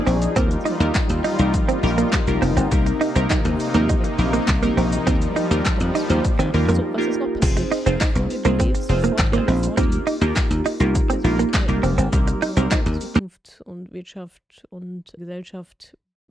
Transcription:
Already playing: F3 C4 D#4 F4 G#4 D5
0.07 A#1 C4, open hi-hat, shaker
0.22 closed hi-hat, shaker
0.36 D#2 G3 A#3 C4 D#4 F4 G4 A#4, kick, closed hi-hat, shaker
0.51 closed hi-hat, shaker
0.65 D#4, open hi-hat, shaker
0.80 D#2 A#3 D#4 F4 G4 A#4, muted clean electric guitar stroke, closed hi-hat, shaker
0.94 kick, snare, clap, closed hi-hat, shaker
1.09 D#2, closed hi-hat, shaker
1.24 D#4, open hi-hat, shaker
1.39 C2 A#3 D#4 F4 G4 A#4, closed hi-hat, shaker
1.54 kick, closed hi-hat, shaker
1.69 C4, closed hi-hat, shaker
1.83 A#1 A#3 D#4 F4 G4 A#4, muted clean electric guitar stroke, open hi-hat, shaker
1.98 A#3, closed hi-hat, shaker
2.12 muted clean electric guitar stroke, kick, snare, clap, closed hi-hat, shaker
2.27 C2 A#3 D#4 F4 G4 A#4, closed hi-hat, shaker
2.42 F1 C4, open hi-hat, shaker
2.57 G1 C4, closed hi-hat, shaker
2.71 C2 C3 A#3 C4 D#4 G4 A#4, kick, closed hi-hat, shaker
2.86 muted clean electric guitar stroke, closed hi-hat, shaker
3.01 D#4, open hi-hat, shaker
3.15 C2 A#3 C4 D#4 G4 A#4, closed hi-hat, shaker
3.30 D#4, kick, snare, clap, closed hi-hat, shaker
3.45 D#2, muted clean electric guitar stroke, closed hi-hat, shaker
3.60 open hi-hat, shaker
3.74 D#2 A#3 C4 D#4 G4 A#4, closed hi-hat, shaker
3.89 D#4, kick, closed hi-hat, shaker
4.04 muted clean electric guitar stroke, closed hi-hat, shaker
4.18 A#1 A#3 C4 D#4 G4 A#4, open hi-hat, shaker
4.33 A#3, closed hi-hat, shaker
4.48 C2, muted clean electric guitar stroke, kick, snare, clap, closed hi-hat, shaker
4.62 A#3 C4 D#4 G4 A#4, closed hi-hat, shaker
4.77 A#1 C4, open hi-hat, shaker
4.93 closed hi-hat, shaker
5.07 D#2 F3 G3 A#3 C4 D#4 F4 G4 A#4, kick, closed hi-hat, shaker
5.22 closed hi-hat, shaker
5.36 D#4, open hi-hat, shaker
5.51 D#2 A#3 D#4 F4 G4 A#4, muted clean electric guitar stroke, closed hi-hat, shaker
5.65 kick, snare, clap, closed hi-hat, shaker
5.80 F2, closed hi-hat, shaker
5.95 D#4, open hi-hat, shaker
6.10 D#2 A#3 D#4 F4 G4 C5, closed hi-hat, shaker
6.25 kick, closed hi-hat, shaker
6.39 D#3 C4, closed hi-hat, shaker
6.54 D#2 A#3 D#4 F4 G4 A#4, muted clean electric guitar stroke, open hi-hat, shaker
6.69 F2 A#3, closed hi-hat, shaker
6.98 A#3 D#4 F4 G4 A#4
7.42 F1 C4 D#4 F4 G#4 C5, kick, closed hi-hat, crash, shaker
7.57 muted clean electric guitar stroke, closed hi-hat, shaker
7.72 D#4, open hi-hat, shaker
7.86 F1 C4 D#4 F4 G#4 C5, closed hi-hat, shaker
8.00 D#4, kick, snare, clap, closed hi-hat, shaker
8.16 C2, muted clean electric guitar stroke, closed hi-hat, shaker
8.30 open hi-hat, shaker
8.45 C2 A#3 C4 D#4 F4 G#4 C5, closed hi-hat, shaker
8.60 C4, kick, closed hi-hat, shaker
8.75 muted clean electric guitar stroke, closed hi-hat, shaker
8.89 F1 C4 D#4 F4 G#4 C5, open hi-hat, shaker
9.04 A#3, closed hi-hat, shaker
9.18 G#1, muted clean electric guitar stroke, kick, snare, clap, closed hi-hat, shaker
9.33 A#3 C4 D#4 F4 G#4 C5, closed hi-hat, shaker
9.48 A#1 C4, open hi-hat, shaker
9.63 closed hi-hat, shaker
9.77 D#2 A#3 C4 D#4 F4 G4 A#4, kick, closed hi-hat, shaker
9.92 closed hi-hat, shaker
10.07 D#4, open hi-hat, shaker
10.21 D#2 A#3 D#4 F4 G4 A#4, muted clean electric guitar stroke, closed hi-hat, shaker
10.36 kick, snare, clap, closed hi-hat, shaker
10.51 D#2, closed hi-hat, shaker
10.66 D#4, open hi-hat, shaker
10.80 C2 A#3 D#4 F4 G4 A#4, closed hi-hat, shaker
10.95 kick, closed hi-hat, shaker
11.10 C4, closed hi-hat, shaker
11.24 A#1 A#3 D#4 F4 G4 A#4, muted clean electric guitar stroke, open hi-hat, shaker
11.39 A#3, closed hi-hat, shaker
11.53 muted clean electric guitar stroke, kick, snare, clap, closed hi-hat, shaker
11.68 C2 A#3 D#4 F4 G4 A#4, closed hi-hat, shaker
11.83 F1 C4, open hi-hat, shaker
11.98 G1 C4, closed hi-hat, shaker
12.12 C2 A#3 C4 D#4 G4 A#4, kick, closed hi-hat, shaker
12.27 muted clean electric guitar stroke, closed hi-hat, shaker
12.42 D#4, open hi-hat, shaker
12.57 C2 A#3 C4 D#4 G4 A#4, closed hi-hat, shaker
12.71 D#4, kick, snare, clap, closed hi-hat, shaker
12.86 D#2, muted clean electric guitar stroke, closed hi-hat, shaker
13.01 open hi-hat, shaker
13.15 D#2 A#3 C4 D#4 G4 A#4, closed hi-hat, shaker

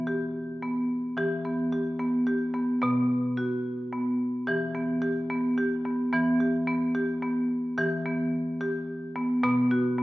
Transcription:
Already playing: E3
0.07 G4
0.63 B3
1.17 E3 G4
1.45 B3
1.73 G4
1.99 B3
2.27 G4
2.54 B3
2.81 B2 B3
3.37 F#4
3.92 B3
4.47 E3 G4
4.75 B3
5.02 G4
5.30 B3
5.58 G4
5.85 B3
6.13 E3 B3
6.40 G4
6.67 B3
6.95 G4
7.23 B3
7.78 E3 G4
8.06 B3
8.61 G4
9.16 B3
9.43 B2 B3
9.71 F#4
9.98 B3

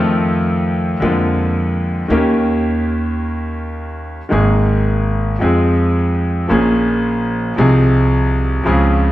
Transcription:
Already playing: F2 D#3 F3 A3 C4 F4
1.00 F2 D3 F3 G#3 A#3 F4
2.08 D#2 D#3 A#3 C#4 G4
4.29 G#1 G#2 D#3 G#3 A#3 G#4
5.40 F2 F3 G#3 C4 G#4
6.48 A#1 A#2 F3 A#3 C#4
6.52 G#4
7.56 C2 C3 F3 C4 D#4 G#4
8.63 C#2 C#3 F3 C4 C#4
8.68 G#4

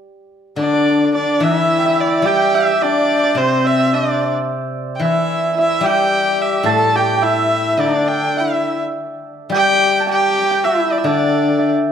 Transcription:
0.56 D3 D4 D5
0.66 D5
0.73 D5
0.81 D5
0.90 D5
0.98 D5
1.05 D5
1.14 D4 D5
1.40 E3 E4 E5
1.45 E5
1.79 G5
1.86 E5
2.00 D5
2.22 G3 G4 G5
2.27 G5
2.54 E5
2.82 D4 D5
3.24 D5
3.35 C3 C4 C5
3.64 E5
3.86 E5
3.93 D4 D5
4.95 G5
4.99 E3 E4 E5
5.04 E5
5.56 E4 E5
5.81 G3 G5
5.85 G4 G5
6.41 E5
6.63 A2 A4 A5
6.69 A5
6.96 G4 G5
7.16 G5
7.22 E4 E5
7.73 E5
7.77 D3 D4 D5
8.08 G5
8.37 E4 E5
9.50 G3 G4 G5
9.54 G5
10.00 A5
10.07 G4 G5
10.51 G5
10.64 E4 E5
10.92 D5
10.98 E5
11.04 D3 D4 D5
11.59 E5

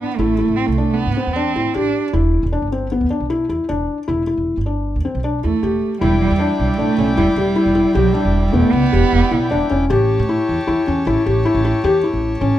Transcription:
Already playing: B3
0.17 A1 A3 E4
0.39 E4
0.48 A1
0.56 C4
0.66 C2 A3
0.78 D4
0.94 B3
1.06 A2
1.17 C4
1.27 E2
1.33 C4 D4
1.56 A2 E4
1.74 A1 D4 G4
2.13 E1 E4
2.43 E1
2.52 D4
2.62 G1
2.72 C4
2.92 B3
3.01 E2
3.10 D4
3.20 B1
3.30 E4
3.49 E2 E4
3.69 E1 D4
4.08 E1 E4
4.27 E4
4.37 E1
4.57 G1
4.66 D4
4.96 E2
5.05 C4
5.15 B1
5.24 D4
5.43 E2 A3 E4
5.63 E1 G4
6.00 E1 G3 E4 D5 G5
6.21 G3
6.31 E2
6.39 D4
6.58 B1 G3
6.77 B1 A3 D4
6.98 B1 C#4
7.16 E1 G3 E4
7.34 E1 G3 G4
7.56 E4
7.66 E1
7.75 E4
7.93 B1 F#3 G4
8.13 G3 D4
8.25 E1
8.52 E1 A3 B3
8.72 C#2 B3
8.92 E1 G4
9.13 E1
9.31 B1 E4
9.51 E1 D4
9.70 E1 C#4
9.90 A1 G4 C#5 A5
10.19 A2
10.29 E4
10.49 E2
10.67 E2 E4
10.87 E2 C#4
11.07 A1 E4
11.26 A1 G4
11.45 E4
11.54 A1
11.65 E4
11.84 E2 G4
12.04 E4
12.13 A1
12.41 A1 C#4

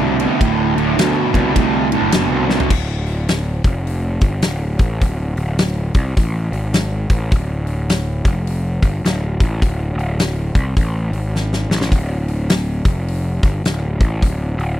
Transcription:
Already playing: D2 B2
0.00 C2
0.19 D2 B2, ride
0.40 D1 D2 A2, kick, ride
0.76 D1 D2 A2, ride
0.98 D2 B2, snare, ride
1.33 C2 D2 B2, kick, ride
1.55 D2 A2, kick, ride
1.92 D2 A2, ride
2.02 F#1
2.12 D2 B2, snare, ride
2.30 C2
2.48 D2 B2, snare
2.60 floor tom
2.70 D1, kick, crash
3.06 open hi-hat
3.28 snare, open hi-hat
3.64 F1, kick, open hi-hat
3.87 open hi-hat
4.21 G1, kick, open hi-hat
4.42 D1, snare, open hi-hat
4.79 A1, kick, open hi-hat
5.01 D1, kick, open hi-hat
5.36 D1, open hi-hat
5.58 snare, open hi-hat
5.94 C2, kick, open hi-hat
6.17 A1, kick, open hi-hat
6.51 G#1, open hi-hat
6.74 snare, open hi-hat
7.10 A1, kick, open hi-hat
7.32 D1, kick, open hi-hat
7.67 open hi-hat
7.89 snare, open hi-hat
8.25 F1, kick, open hi-hat
8.47 open hi-hat
8.82 G1, kick, open hi-hat
9.03 D1, snare, open hi-hat
9.40 A1, kick, open hi-hat
9.62 D1, kick, open hi-hat
9.94 D1
9.99 open hi-hat
10.19 snare, open hi-hat
10.55 C2, kick, open hi-hat
10.77 A1, kick, open hi-hat
11.11 G#1, open hi-hat
11.36 snare
11.53 snare
11.70 A1, snare
11.81 snare
11.91 D1, kick, open hi-hat
12.28 open hi-hat
12.49 snare, open hi-hat
12.85 F1, kick, open hi-hat
13.08 open hi-hat
13.43 G1, kick, open hi-hat
13.64 D1, snare, open hi-hat
14.00 A1, kick, open hi-hat
14.22 D1, kick, open hi-hat
14.57 D1, open hi-hat

